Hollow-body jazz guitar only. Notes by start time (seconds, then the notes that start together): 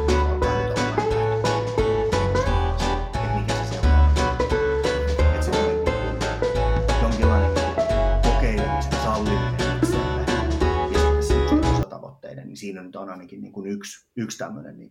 0.08 F#4
0.42 B4
0.98 A4
1.44 B4
1.78 A4
2.13 B4
2.35 C#5
4.40 B4
4.52 A4
4.85 B4
5.19 C5
5.48 F#4
5.53 A4
5.87 C5
6.42 B4
6.89 C#5
7.23 B4
7.56 C#5
7.78 E5
9.83 F#4
10.28 E4
10.61 F#4
10.95 G#4
11.30 F#4
11.52 E4